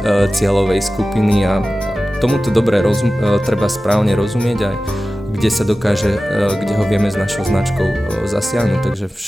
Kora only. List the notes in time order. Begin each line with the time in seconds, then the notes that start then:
Already playing: G2 C4 A4 A#4 C5 D5
0.18 G2
0.33 D5
0.66 G3 D5
0.84 C5
0.99 G3
1.16 A#4
1.31 C5
1.48 G2
1.63 A#4
1.81 C5
1.96 D3
2.13 D5
2.28 F3 C5
2.46 A#4
2.78 F3
2.93 C5
3.25 F4 C5
3.43 A#4
3.58 F4
3.75 A4
3.90 A#4
4.07 F3
4.22 A4
4.40 A#4
4.55 C4
4.73 C5
4.88 G2
5.05 E5
5.38 A#3
5.52 A#4
5.85 D3
6.02 A#4
6.17 D3
6.34 A4
6.49 A#4
6.66 G3
6.82 D5
6.99 G4
7.13 D3
7.31 A#4
7.45 F3
7.63 D5
7.95 A4
8.10 A4
8.42 C4
8.60 A4
8.74 C4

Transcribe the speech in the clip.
cieľovej skupiny a tomuto dobre rozum, uh, treba správne rozumieť aj kde sa dokáže, kde ho vieme s našou značkou zasiahnuť. Takže